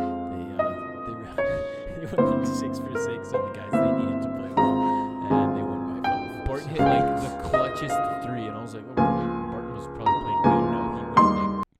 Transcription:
Already playing: F2 G#3 C4 F4 F5
0.59 D#5
1.38 C#5
2.18 G1 A#3 C4 E4 C5
2.95 A#4
3.34 C5
3.72 G1 A#3 C4 E4 E5
4.57 G#1 G#3 C4 F4 A#5
5.30 G#1 G#3 C4 F4 G#5
6.04 G5
6.79 C#2 G#3 C#4 F4 F5
6.86 G5
6.92 F5
7.54 D#5
7.90 F5
8.97 C#2 F3 A#3 F4 G#5
10.06 A#5
10.44 C#2 F3 A#3 F4 G#5
11.16 D#2 G3 A#3 D#4 C6

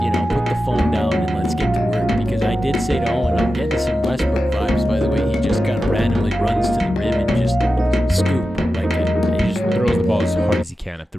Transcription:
Already playing: F2 B3 D#4 G#4 G#5
0.14 high bongo, high conga, high timbale, low timbale, claves
0.30 A#1 B3 D#4 G#4, high bongo, high conga, high timbale
0.46 high bongo, high conga, high timbale, claves
0.63 high bongo, high conga
0.70 G#3 D4 F#4
0.79 D#2, high bongo, low bongo, high conga, high timbale, low timbale
0.95 C#5, high conga, high timbale
1.11 F3 F#3 G#3 C#4 F#5, high bongo, high conga, high timbale, claves
1.28 high conga, high timbale
1.44 high bongo, high conga, low timbale
1.60 A#1 F#3 G#3 C#4 F4 F5, high bongo, high conga, high timbale, claves
1.76 D#5, high bongo, high conga
1.93 F5, high bongo, high conga, high timbale
2.00 F#3 G#3 C#4 F4
2.09 G#1, high bongo, low bongo, high conga, high timbale, low timbale, claves
2.25 C#5, high bongo, high conga
2.41 F3 F#3 A#3 C4 F#5, high bongo, high conga, high timbale
2.59 high conga
2.74 high bongo, high conga, high timbale, low timbale, claves
2.90 D#2 F#3 A#3 C4 F4 F5, high bongo, high conga, high timbale
3.06 D#5, high bongo, high conga, high timbale, claves
3.22 D#2 F5, high bongo, high conga
3.31 F#3 A#3 C4 F4
3.38 C#2, high bongo, low bongo, high conga, high timbale, low timbale
3.54 A#4, high bongo, high timbale
3.71 C4 D#4 F4 D#5, high bongo, high conga, high timbale, claves
3.87 high conga, high timbale
4.03 high bongo, high conga, low timbale
4.19 C#2 C4 D#4 F4 C#5, high bongo, high conga, high timbale, claves
4.36 C5, high bongo, high conga
4.52 high bongo, high conga, high timbale
4.61 C4 D#4 F4
4.69 C#2 D#5, high bongo, low bongo, high conga, high timbale, low timbale, claves
4.85 C#5, high bongo, high conga
5.01 C3 D#4 F4, high bongo, high conga, high timbale
5.12 high bongo
5.17 high conga, high timbale
5.34 high conga, high timbale, claves
5.44 low bongo
5.50 G#1 C4 D#4 F4, low timbale
5.55 low bongo
5.67 high conga, claves
5.77 low bongo
5.82 G#1, high conga, low timbale
5.88 C4 D#4 F4, low bongo
5.99 F#1, low bongo, high conga, low timbale
6.10 low bongo
6.15 high conga, low timbale
6.21 low bongo
6.31 F5, high bongo, high conga, high timbale, claves
6.39 G#3 A#3 D#4 F4
6.48 high conga, high timbale
6.55 G#3 A#3 D#4 F4
6.64 high bongo, high conga, low timbale
6.80 C#2, high bongo, high conga, low conga, high timbale, claves
6.96 D#5, high bongo, high conga
7.04 G#3 A#3 D#4 F4
7.12 D5, high bongo, high conga, high timbale
7.28 B1 C#5, high bongo, low bongo, high conga, high timbale, low timbale, claves
7.44 F5, high bongo, high conga
7.61 A3 C4 D#4 F#5, high bongo, high conga, high timbale
7.77 A3 C4 D#4 D#5, high conga
7.93 high bongo, high conga, high timbale, low timbale, claves
8.09 F#2, high bongo, high conga, high timbale
8.17 A3 C4 D#4
8.25 high bongo, high timbale, claves
8.42 F#2, high bongo, high conga
8.58 E2, high bongo, low bongo, high conga, high timbale, low timbale
8.75 high bongo, high timbale
8.82 A3 C4 D#4
8.91 D#5, high bongo, high conga, high timbale, claves
8.98 F#3 G#3 A#3 D#4
9.07 high conga, high timbale
9.14 F#3 G#3 A#3 D#4
9.23 high bongo, high conga, low timbale
9.39 G#2, high bongo, high conga, low conga, high timbale, claves
9.56 C#5, high bongo, high conga
9.63 F#3 G#3 A#3 F#4
9.72 B4, high bongo, high conga, high timbale
9.87 F2 A#4, high bongo, low bongo, high conga, high timbale, low timbale, claves
10.04 C#5, high bongo, high conga
10.19 A3 C#4 D#4 D#5, high bongo, high conga, high timbale
10.36 A3 C#4 D#4 C5, high conga
10.52 high bongo, high conga, high timbale, low timbale, claves

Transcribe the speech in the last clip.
you know put the phone down and let's get to work because I did say to Owen, I'm getting some Westbrook vibes by the way he just kind of randomly runs to the rim and just scoop like uh, He just throws the ball as hard as he can at the